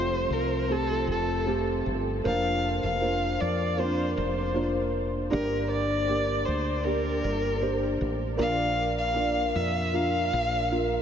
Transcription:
Already playing: F1 F3 A3 C4 F4 C5
0.30 C2 A#4
0.69 A3 C4 F4 G4 A4
1.07 F1 A4
1.46 A3 C4 F4 G4
1.86 G1
2.24 F1 A#3 D4 F4 C5 F5
2.83 F1 F5
3.00 A#3 D4 F4 C5
3.41 F2 D5
3.77 A#3 C4 F4 C5
3.84 D4
4.16 F1 C5
4.54 A#3 D4 F4 C5
5.30 G1 G2 A#3 D4 G4 A#4 D5
5.71 D5
6.07 A#3 D4 G4 D5
6.46 D2 C5
6.84 A#3 D4 G4 A#4 D5
7.24 G1
7.60 A#3 D4 G4 C5
8.01 A1
8.37 A#1 A#2 A#3 D4 F4 D5
8.42 F5
8.98 F5
9.14 A#3 D4 F4 D5
9.55 F2 E5
9.93 A#3 D4 F4 A#4 F5
10.33 A#1
10.71 A#3 D4 F4 A#4

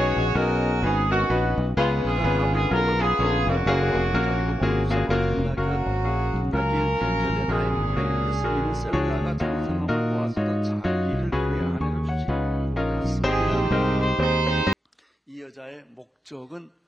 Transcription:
Already playing: B1 B2 B3 C#4 D#4 F#4 G#4 C#5
0.16 A#1
0.35 B1 B3 C#4 D#4 F#4 A#4
0.82 G#1 B3 C#4 D#4 F#4 G#4 B4
1.10 B3 C#4 D#4 F#4 A#4
1.30 A#1 B3 C#4 D#4 F#4 B4
1.58 B1
1.77 C#2 C#3 G#3 B3 C#4 F4 G#4 B4
2.05 A#1 B3 F4 G#4
2.24 G#1 B3 C#4 F4 G#4 B4
2.54 G#4
2.71 B1 B3 C#4 F4 G#4 A#4
2.99 B3 C#4 F4 G#4 B4
3.19 A#1 B3 C#4 F4 G#4 C#5
3.47 F1 A#3 C#4 F#4
3.66 F#1 A#3 C#4 F#4 G#4 F5
3.94 F1
4.14 A#1 A#3 C#4 F#4 A#4 F5
4.61 G#1 A#3 C#4 F4 F#4 G#4
4.90 A#3 C#4 F4 F#4 G#4
5.09 F#1 A#3 C#4 F4 F#4 A#4
5.38 F1
5.57 F#1 A#3 C#4 F#4 A#4 F5
5.86 G#1
6.05 A#1 C#4 F#4 G#4 F5
6.34 B1
6.52 C#2 F#3 C#4 F4 A#4
7.01 A#1 F#3 C#4 F4 A#4
7.30 A1
7.48 A#1 A#2 D3 C#4 D4 F#4 G#4 A#4
7.77 G#1
7.96 C#2 A#3 F#4 G#4 C#5
8.44 A#1 D3 F#4 G#4 A#4
8.93 C#2 D4 F#4 G#4 C#5
9.21 D2
9.40 D#2 D#3 D#4 F4 F#4 C#5
9.69 F2
9.88 A#2 D#4 F4 F#4 A#4
10.36 G#2 D#4 F4 F#4 C#5
10.84 F#2 D#4 F4 F#4 C#5
11.13 C2
11.32 C#2 C#3 C#4 F#4 G#4 B4
11.61 F2
11.81 D#2 G#5 C#6
12.09 C#5 F#5
12.28 C#2 C#3 C#4 D#4 F4 B4
12.75 A#1 C#4 D#4 F4 A#4
13.04 B1
13.24 G#1 G#2 C4 D#4 G4 G#4 C5
13.51 A#1 D#4 G4 C5
13.71 C2 G#3 C4 D#4 G4 A#4
14.00 C5
14.18 D#2 C4 D#4 G4 G#4 C5
14.46 C4 D#4 G4 G#4 C5
14.67 G2 C4 D#4 G4 C5 D#5

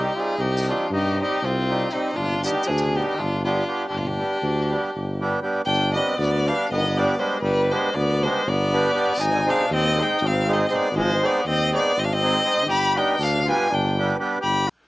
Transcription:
Already playing: C2 G3 C4 D#4 G4
0.15 G3 C4 D#4 F4 G4
0.20 G#4
0.38 C2 D#4 G4
0.67 G3 C4 D4 D#4 F4 G4
0.91 G2 D#4 G4
1.20 G3 C4 D#4 G4
1.43 C2 C4 F4
1.69 G3 C4 D#4 G4
1.92 G3 C4 D#4 G4
2.15 G1 D4 F4
2.43 G3 B3 D4 D#4 G4
2.67 D2 D4 G#4
2.96 G3 B3 D4 D#4 G4
3.18 G1 D4 F4
3.44 G3 B3 D4 F4 G4
3.67 G3 B3 D4 G4
3.89 G1 D4 G4
3.97 D4 F4
4.07 D4 G4
4.17 G3 B3 D4 G4
4.42 D2
4.70 G3 B3 D4 G4
4.95 G1
5.20 G3 B3 D4 G4
5.42 G3 B3 D4 G4
5.65 G1 D4 G5
5.93 G3 B3 D4 G4 B4 D#5
5.97 C4
6.18 D2 B3 D5
6.47 G3 B3 D4 G4 B4 F5
6.71 G1 B3 D#5
6.96 G3 B3 D4 G4 B4 D5
7.18 G3 G#3 B3 D4 G4 B4 C5
7.41 G1 G3 B4
7.70 G3 G#3 B3 D4 G4 B4 C5
7.94 D2 B3 D5
8.23 G3 G#3 B3 D4 G4 B4 C5
8.46 G1 B3 D5
8.73 G3 B3 D4 G4 B4
8.94 G3 B3 D4 G4 B4
9.18 G#1 D#4 G#5
9.45 G#3 C4 D#4 G#4 C5
9.50 D4 F5
9.70 D#2 C4 D#5
9.97 G#3 C4 D#4 G#4 C5
10.02 G5
10.21 G#1
10.26 C4 F5
10.48 G#3 C4 D#4 G#4 C5
10.53 D#5
10.70 G#3 C4 D#4 G#4 C5
10.74 B3 D5
10.92 G#1
10.97 G#3 C5
11.21 G#3 C4 D#4 G#4 C5
11.25 B3 D5
11.44 D#2 C4 D#5
11.72 G#3 C4 D#4 G#4 C5 D5
11.77 B3
11.97 G#1 C4 D#5
12.04 D4 F5
12.13 C4 D#5
12.22 G#3 C4 D#4 G#4 C5
12.44 G#3 C4 D#4 G#4 C5
12.66 G1 G4
12.71 B5
12.96 G3 B3 D4 D#4 G4 B4 G5
13.18 D2 D4
13.23 F5
13.45 G3 B3 D4 F4 G4 B4
13.50 G#5
13.71 G1 D4 G5
13.97 G3 B3 D4 G4 B4
14.19 G3 B3 D4 G4 B4
14.42 G1 G4 B5

